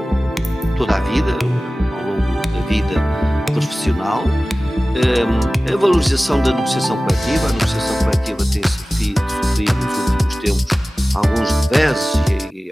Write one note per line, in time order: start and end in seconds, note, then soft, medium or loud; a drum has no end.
0.00 0.85 C3 medium
0.00 0.87 E3 medium
0.00 0.87 A3 medium
0.00 0.85 C4 medium
0.00 0.85 E4 medium
0.00 0.85 A4 medium
0.00 0.87 A4 medium
0.00 0.85 C5 medium
0.11 0.28 C2 medium
0.37 0.54 A1 medium
0.37 finger snap loud
0.63 0.80 A1 medium
0.89 1.06 B1 loud
0.89 2.94 B2 medium
0.89 4.99 D3 medium
0.89 2.94 G3 medium
0.89 2.92 B3 medium
0.89 2.92 D4 medium
0.89 2.94 D4 medium
0.89 2.94 G4 medium
0.89 2.92 G4 medium
0.89 2.92 B4 medium
1.15 1.32 B1 loud
1.41 1.58 B2 loud
1.41 finger snap loud
1.79 1.88 B1 medium
2.18 2.35 B1 medium
2.44 2.61 A1 loud
2.44 finger snap loud
2.70 2.87 C2 medium
2.95 3.13 D2 loud
2.95 5.01 E3 medium
2.95 4.99 A3 medium
2.95 5.01 A3 medium
2.95 4.99 D4 medium
2.95 7.06 E4 medium
2.95 4.99 E4 medium
2.95 5.01 A4 medium
2.95 4.99 A4 medium
3.22 3.39 D2 loud
3.48 3.65 D3 loud
3.48 finger snap loud
3.86 3.95 D2 medium
4.25 4.42 D2 medium
4.51 4.68 C2 medium
4.51 finger snap loud
4.77 4.94 B1 medium
5.02 5.20 C2 loud
5.02 7.08 C3 medium
5.02 7.08 E3 medium
5.02 6.29 G3 medium
5.02 7.08 G3 medium
5.02 6.29 C4 medium
5.02 6.30 E4 medium
5.02 7.08 G4 medium
5.02 6.30 G4 medium
5.02 kick loud
5.02 closed hi-hat medium
5.16 closed hi-hat medium
5.29 5.46 C2 loud
5.42 closed hi-hat medium
5.54 5.72 C3 loud
5.54 finger snap loud
5.54 kick loud
5.54 closed hi-hat medium
5.68 closed hi-hat soft
5.93 6.02 C2 medium
5.93 closed hi-hat soft
6.06 kick loud
6.06 closed hi-hat medium
6.19 closed hi-hat medium
6.32 6.49 C2 medium
6.32 7.10 G3 medium
6.32 7.08 C4 medium
6.32 7.08 E4 medium
6.32 7.10 G4 medium
6.32 6.56 E5 medium
6.45 closed hi-hat medium
6.58 6.82 G5 medium
6.84 7.08 A5 medium
7.09 7.27 A1 loud
7.09 7.43 A3 medium
7.09 7.43 C4 medium
7.09 7.44 E4 medium
7.09 7.44 A4 medium
7.09 kick loud
7.09 closed hi-hat medium
7.09 crash medium
7.09 impact medium
7.09 shaker medium
7.22 closed hi-hat medium
7.22 shaker medium
7.36 7.53 A1 loud
7.36 open hi-hat medium
7.36 shaker soft
7.49 closed hi-hat medium
7.49 shaker medium
7.61 7.79 A2 loud
7.61 8.29 A3 medium
7.61 8.29 C4 medium
7.61 8.29 E4 medium
7.61 8.29 A4 medium
7.61 kick loud
7.61 snare medium
7.61 clap loud
7.61 closed hi-hat medium
7.61 shaker medium
7.74 closed hi-hat medium
7.74 shaker soft
7.87 open hi-hat medium
7.87 shaker soft
8.00 8.09 C2 medium
8.00 closed hi-hat soft
8.00 shaker medium
8.13 kick loud
8.13 closed hi-hat medium
8.13 shaker medium
8.26 closed hi-hat medium
8.26 shaker medium
8.39 8.56 C2 medium
8.39 open hi-hat medium
8.39 shaker medium
8.52 closed hi-hat medium
8.52 shaker medium
8.65 8.82 A1 medium
8.65 kick loud
8.65 snare medium
8.65 clap loud
8.65 closed hi-hat medium
8.65 shaker medium
8.78 closed hi-hat medium
8.78 shaker medium
8.91 9.08 A1 medium
8.91 open hi-hat medium
8.91 shaker medium
9.04 closed hi-hat medium
9.04 shaker medium
9.16 9.34 B1 loud
9.16 9.50 B3 medium
9.16 9.50 D4 medium
9.16 9.50 G4 medium
9.16 9.51 B4 loud
9.16 kick loud
9.16 closed hi-hat medium
9.16 shaker medium
9.29 closed hi-hat medium
9.29 shaker medium
9.42 9.60 B1 loud
9.42 open hi-hat medium
9.42 shaker medium
9.56 closed hi-hat medium
9.56 shaker medium
9.68 9.86 B2 loud
9.68 10.36 B3 medium
9.68 10.36 D4 medium
9.68 10.36 G4 medium
9.68 10.36 B4 loud
9.68 kick loud
9.68 snare medium
9.68 clap loud
9.68 closed hi-hat medium
9.68 shaker medium
9.81 closed hi-hat medium
9.81 shaker medium
9.94 open hi-hat medium
9.94 shaker soft
10.07 10.16 B1 medium
10.07 closed hi-hat soft
10.07 shaker medium
10.20 kick loud
10.20 closed hi-hat medium
10.20 shaker medium
10.33 closed hi-hat medium
10.33 shaker medium
10.46 10.63 B1 medium
10.46 open hi-hat medium
10.46 shaker medium
10.59 closed hi-hat medium
10.59 shaker medium
10.72 10.89 A1 medium
10.72 kick loud
10.72 snare medium
10.72 clap loud
10.72 closed hi-hat medium
10.72 shaker medium
10.85 closed hi-hat medium
10.85 shaker soft
10.98 11.15 C2 medium
10.98 open hi-hat medium
10.98 shaker medium
11.10 closed hi-hat medium
11.10 shaker medium
11.23 11.41 D2 loud
11.23 11.57 D4 medium
11.23 11.57 E4 medium
11.23 11.57 A4 medium
11.23 11.57 D5 medium
11.23 kick loud
11.23 closed hi-hat medium
11.23 shaker medium
11.36 closed hi-hat medium
11.36 shaker medium
11.49 11.66 D2 loud
11.49 open hi-hat medium
11.49 shaker medium
11.62 closed hi-hat medium
11.62 shaker medium
11.75 11.92 D3 loud
11.75 12.43 D4 medium
11.75 12.43 E4 medium
11.75 12.43 A4 medium
11.75 12.43 D5 loud
11.75 kick loud
11.75 snare medium
11.75 clap loud
11.75 closed hi-hat medium
11.75 shaker medium
11.88 closed hi-hat soft
11.88 shaker medium
12.01 open hi-hat medium
12.01 shaker medium
12.14 12.22 D2 medium
12.14 closed hi-hat soft
12.14 shaker medium
12.27 kick loud
12.27 closed hi-hat medium
12.27 shaker medium
12.40 closed hi-hat medium
12.40 shaker medium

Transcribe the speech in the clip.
toda a vida, um, ao longo da vida profissional, um, a valorização da negociação coletiva, a negociação coletiva tem sofrido, sofrido nos últimos tempos alguns reveses e,